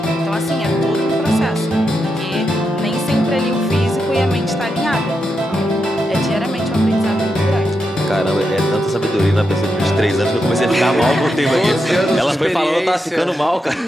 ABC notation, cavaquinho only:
X:1
M:4/4
L:1/16
Q:1/4=98
K:C
V:1 name="Cavaquinho"
[EGce] [Gce] z [Gce]2 [Gce] [EGce] [Gce] [GA^cg] [Acg] z [Acg]2 [Acg] [GAcg] [Acg] | [FAcd] [Acd] z [Acd]2 [Acd] [FAcd] [Acd] [DGBf] [GBf] z [GBf]2 [GBf] [DGBf] [GBf] | [EAce] [Ace] z [Ace]2 [Ace] [EAce] [Ace] [EAce] [Ace] z [Ace]2 [Ace] [EAce] [Ace] | [K:G] [FGBd] [GBd] z [GBd]2 [GBd] [FGBd] [GBd] [FGBd] [GBd] z [GBd]2 [GBd] [FGBd] [GBd] |
[DGBe] [GBe] z [GBe]2 [GBe] [DGBe] [GBe] [DGBe] [GBe] z [GBe]2 [GBe] [DGBe] [GBe] |]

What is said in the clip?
Então, assim, é todo um processo, porque nem sempre ali o físico e a mente está alinhada. Então, é diariamente um aprendizado muito grande. Caramba, é tanta sabedoria na pessoa de 23 anos que eu comecei a ficar mal com o tempo aqui. Ela foi falando, eu tava ficando mal, cara.